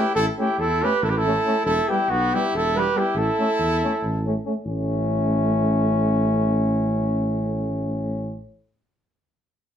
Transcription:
Already playing: trumpet E4, flugelhorn G4
0.15 tuba A1, trumpet E4, flugelhorn A4
0.39 euphonium A3, trombone C#4, trumpet E4, flugelhorn G4
0.58 tuba E2, trumpet E4, flugelhorn A4
0.82 euphonium A3, trombone C#4, trumpet G4, flugelhorn B4
1.02 tuba A1, trumpet E4, flugelhorn A4
1.09 trumpet G4, flugelhorn B4
1.17 trumpet E4, flugelhorn A4
1.25 euphonium A3, trombone C#4
1.46 euphonium A3, trombone C#4
1.65 tuba E1, trumpet E4, flugelhorn A4
1.88 euphonium G3, trombone B3, trumpet E4, flugelhorn G4
2.09 tuba B1, trumpet B3, flugelhorn F#4
2.33 euphonium G3, trombone B3, trumpet E4, flugelhorn G4
2.53 tuba E1, trumpet E4, flugelhorn A4
2.75 euphonium G3, trombone B3, flugelhorn B4
2.79 trumpet G4
2.95 euphonium G3, trombone B3, trumpet E4, flugelhorn G4
3.15 tuba A1, flugelhorn A4
3.19 trumpet E4
3.38 euphonium A3, trombone C#4
3.59 tuba E2
3.84 euphonium A3, trombone C#4
4.03 tuba A1
4.26 euphonium A3, trombone C#4
4.45 euphonium A3, trombone C#4
4.65 tuba A1, euphonium A3, trombone C#4

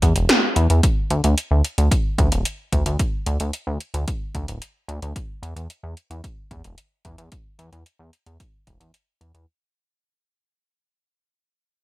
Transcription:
0.02 analog synth bass E2, kick, closed hi-hat
0.16 analog synth bass E1, closed hi-hat
0.29 snare, closed hi-hat
0.56 analog synth bass E2, closed hi-hat
0.70 analog synth bass E2, closed hi-hat
0.83 kick, closed hi-hat
1.10 analog synth bass D2, closed hi-hat
1.24 analog synth bass D2, closed hi-hat
1.38 closed hi-hat
1.51 analog synth bass D2
1.65 closed hi-hat
1.78 analog synth bass D2, closed hi-hat
1.91 kick, closed hi-hat
2.18 analog synth bass D2, kick, closed hi-hat
2.32 analog synth bass D1, closed hi-hat
2.45 closed hi-hat
2.72 analog synth bass D2, kick, closed hi-hat
2.86 analog synth bass D2, closed hi-hat
2.99 kick, closed hi-hat
3.26 analog synth bass D2, closed hi-hat
3.40 analog synth bass D2, closed hi-hat
3.53 closed hi-hat
3.67 analog synth bass D2
3.81 closed hi-hat
3.94 analog synth bass D2, closed hi-hat
4.08 kick, closed hi-hat
4.35 analog synth bass D2, kick, closed hi-hat
4.48 analog synth bass D1, closed hi-hat
4.62 closed hi-hat
4.88 analog synth bass D2, closed hi-hat
5.02 analog synth bass D2, closed hi-hat
5.16 kick, closed hi-hat
5.43 analog synth bass E2, closed hi-hat
5.56 analog synth bass E2, closed hi-hat
5.70 closed hi-hat
5.83 analog synth bass E2
5.97 closed hi-hat
6.10 analog synth bass E2, closed hi-hat
6.24 kick, closed hi-hat
6.51 analog synth bass E2, kick, closed hi-hat
6.64 analog synth bass E1, closed hi-hat
6.78 closed hi-hat
7.05 analog synth bass E2, kick, closed hi-hat
7.18 analog synth bass E2, closed hi-hat
7.32 kick, closed hi-hat
7.59 analog synth bass E2, closed hi-hat
7.72 analog synth bass E2, closed hi-hat
7.86 closed hi-hat
7.99 analog synth bass E2
8.13 closed hi-hat
8.26 analog synth bass E2, closed hi-hat
8.40 kick, closed hi-hat
8.67 analog synth bass E1, kick, closed hi-hat
8.80 analog synth bass E2, closed hi-hat
8.94 closed hi-hat
9.21 analog synth bass E2, closed hi-hat
9.34 analog synth bass E2, closed hi-hat

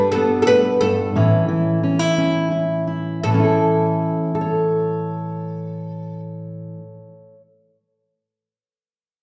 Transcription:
Already playing: steel-string acoustic guitar G2 G3 D4, oud B4
0.12 steel-string acoustic guitar B3, oud A4
0.42 oud A4
0.47 oud B4
0.81 steel-string acoustic guitar G2, oud A4
1.16 steel-string acoustic guitar A2 E3 C#4 E4
1.48 steel-string acoustic guitar E3
1.83 steel-string acoustic guitar C#4
1.99 steel-string acoustic guitar E4
2.18 steel-string acoustic guitar C#4
2.52 steel-string acoustic guitar E4
2.87 steel-string acoustic guitar E4
3.23 steel-string acoustic guitar A2, oud A4
3.29 steel-string acoustic guitar E3
3.34 steel-string acoustic guitar C#4
3.40 steel-string acoustic guitar E4
3.44 steel-string acoustic guitar A4
4.35 steel-string acoustic guitar A4
4.41 steel-string acoustic guitar C#5

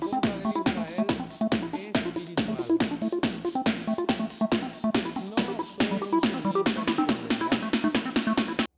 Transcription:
0.02 acid bass E4, open hi-hat
0.12 acid bass C4, closed hi-hat
0.23 acid bass A3, kick, snare, closed hi-hat
0.45 acid bass A3, open hi-hat
0.55 acid bass E4, closed hi-hat
0.66 acid bass C4, kick, snare, closed hi-hat
0.77 acid bass A3
0.88 open hi-hat
0.98 acid bass A3, closed hi-hat
1.09 acid bass E4, kick, snare, closed hi-hat
1.20 acid bass C4
1.30 open hi-hat
1.41 acid bass A3, closed hi-hat
1.52 acid bass F4, kick, snare, closed hi-hat
1.62 acid bass E4
1.73 acid bass D4, open hi-hat
1.84 closed hi-hat
1.95 acid bass A3, kick, snare, closed hi-hat
2.05 acid bass F4
2.16 acid bass E4, open hi-hat
2.27 closed hi-hat
2.37 acid bass D4, kick, snare, closed hi-hat
2.48 acid bass A3
2.59 acid bass F4, open hi-hat
2.69 acid bass E4, closed hi-hat
2.80 kick, snare, closed hi-hat
2.91 acid bass D4
3.02 acid bass A3, open hi-hat
3.12 acid bass F4, closed hi-hat
3.23 acid bass A3, kick, snare, closed hi-hat
3.45 acid bass F4, open hi-hat
3.55 acid bass C4, closed hi-hat
3.66 acid bass A3, kick, snare, closed hi-hat
3.87 acid bass A3, open hi-hat
3.98 acid bass F4, closed hi-hat
4.09 acid bass C4, kick, snare, closed hi-hat
4.19 acid bass A3
4.30 open hi-hat
4.41 acid bass A3, closed hi-hat
4.52 acid bass F4, kick, snare, closed hi-hat
4.62 acid bass C4
4.73 open hi-hat
4.84 acid bass A3, closed hi-hat
4.95 acid bass G4, kick, snare, closed hi-hat
5.05 acid bass E4
5.16 acid bass C4, open hi-hat
5.27 closed hi-hat
5.37 acid bass G3, kick, snare, closed hi-hat
5.48 acid bass G4
5.59 acid bass E4, open hi-hat
5.70 closed hi-hat
5.80 acid bass C4, kick, snare, closed hi-hat
5.91 acid bass G3
6.02 acid bass G4, open hi-hat
6.12 acid bass E4, closed hi-hat
6.23 kick, snare, closed hi-hat
6.34 acid bass C4
6.45 acid bass G3, open hi-hat
6.55 acid bass G4, closed hi-hat
6.66 acid bass A3, kick, snare, closed hi-hat
6.77 acid bass A3
6.87 acid bass E4, snare, open hi-hat
6.98 acid bass C4, closed hi-hat, high conga
7.09 acid bass A3, kick, snare, closed hi-hat
7.30 snare, open hi-hat
7.41 acid bass E4, closed hi-hat
7.52 acid bass C4, kick, snare, closed hi-hat
7.62 acid bass A3
7.73 snare, open hi-hat
7.84 acid bass A3, closed hi-hat, high conga
7.95 acid bass E4, kick, snare, closed hi-hat
8.06 acid bass C4
8.16 snare, open hi-hat
8.27 acid bass A3, closed hi-hat
8.37 acid bass A3, kick, snare, closed hi-hat
8.48 acid bass E4
8.59 acid bass C4, snare, open hi-hat

